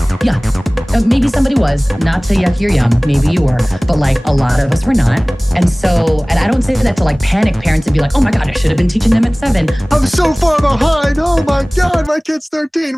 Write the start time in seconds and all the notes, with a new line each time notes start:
0.10 F#2, closed hi-hat
0.21 kick, cross-stick, closed hi-hat
0.32 F#1 G2, closed hi-hat
0.43 F#1 A2, open hi-hat
0.55 F#2, closed hi-hat
0.66 kick, closed hi-hat
0.77 F#1 E2, cross-stick, closed hi-hat
0.88 F#1 F#2, open hi-hat
1.00 closed hi-hat
1.11 G2, kick, closed hi-hat
1.22 F#1 A2, closed hi-hat
1.34 F#1 F#2, cross-stick, open hi-hat
1.45 closed hi-hat
1.56 E2, kick, closed hi-hat
1.67 F#1 F#2, closed hi-hat
1.79 F#1, open hi-hat
1.90 G2, cross-stick, closed hi-hat
2.01 A2, kick, closed hi-hat
2.13 F#1 F#2, closed hi-hat
2.24 F#1, open hi-hat
2.35 E2, closed hi-hat
2.46 F#2, kick, cross-stick, closed hi-hat
2.58 F#1, closed hi-hat
2.69 F#1 G2, open hi-hat
2.80 A2, closed hi-hat
2.91 F#2, kick, closed hi-hat
3.03 F#1, cross-stick, closed hi-hat
3.14 F#1 E2, open hi-hat
3.25 F#2, closed hi-hat
3.37 kick, closed hi-hat
3.48 F#1 G2, closed hi-hat
3.59 F#1 A2, cross-stick, open hi-hat
3.70 F#2, closed hi-hat
3.82 kick, closed hi-hat
3.93 F#1 E2, closed hi-hat
4.04 F#1 F#2, open hi-hat
4.16 cross-stick, closed hi-hat
4.27 G2, kick, closed hi-hat
4.38 F#1 A2, closed hi-hat
4.49 F#1 F#2, open hi-hat
4.61 closed hi-hat
4.72 E2, kick, cross-stick, closed hi-hat
4.83 F#1 F#2, closed hi-hat
4.94 F#1, open hi-hat
5.06 G2, closed hi-hat
5.17 A2, kick, closed hi-hat
5.28 F#1 F#2, cross-stick, closed hi-hat
5.40 F#1, open hi-hat
5.51 E2, closed hi-hat
5.62 F#2, kick, closed hi-hat
5.73 F#1, closed hi-hat
5.85 F#1 G2, cross-stick, open hi-hat
5.96 A2, closed hi-hat
6.07 F#2, kick, closed hi-hat
6.19 F#1, closed hi-hat
6.30 F#1 E2, open hi-hat
6.41 F#2, cross-stick, closed hi-hat
6.52 kick, closed hi-hat
6.64 F#1 G2, closed hi-hat
6.75 F#1 A2, open hi-hat
6.86 F#2, closed hi-hat
6.98 kick, closed hi-hat
7.09 F#1 E2, closed hi-hat
7.20 F#1, open hi-hat
7.31 closed hi-hat
7.43 G2, kick, cross-stick, closed hi-hat
7.54 F#1 A2, closed hi-hat
7.65 F#1 F#2, open hi-hat
7.76 closed hi-hat
7.88 E2, kick, closed hi-hat
7.99 F#1, cross-stick, closed hi-hat
8.10 F#1, open hi-hat
8.22 G2, closed hi-hat
8.33 A2, kick, closed hi-hat
8.44 F#1 F#2, closed hi-hat
8.55 F#1, cross-stick, open hi-hat
8.67 E2, closed hi-hat
8.78 F#1, kick, closed hi-hat
8.89 F#1, closed hi-hat
9.00 F#1 G2, open hi-hat
9.12 A2, cross-stick
9.23 F#2, kick, closed hi-hat
9.34 F#1, closed hi-hat
9.46 F#1 E2, open hi-hat
9.57 F#1, closed hi-hat
9.68 kick, cross-stick, closed hi-hat
9.79 F#1 G2, closed hi-hat
9.91 F#1 A2, open hi-hat
10.02 F#2, closed hi-hat
10.13 kick, closed hi-hat
10.25 F#1 E2, cross-stick, closed hi-hat
10.36 F#1, open hi-hat
10.47 closed hi-hat
10.58 G2, kick, closed hi-hat
10.70 F#1 A2, closed hi-hat
10.81 F#1 F#2, cross-stick, open hi-hat
10.92 closed hi-hat
11.03 E2, kick, closed hi-hat
11.15 F#1, closed hi-hat
11.26 F#1, open hi-hat
11.37 G2, cross-stick
11.49 A2, kick, closed hi-hat
11.60 F#1 F#2, closed hi-hat
11.71 F#1, open hi-hat
11.82 E2, closed hi-hat
11.94 F#1, kick, cross-stick, closed hi-hat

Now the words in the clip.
Yeah. Uh, maybe somebody was, not to yuck your yum. Maybe you were, but like a lot of us were not. And so, and I don't say that to like panic parents and be like, oh my God, I should have been teaching them at seven. I'm so far behind. Oh my God, my kid's 13.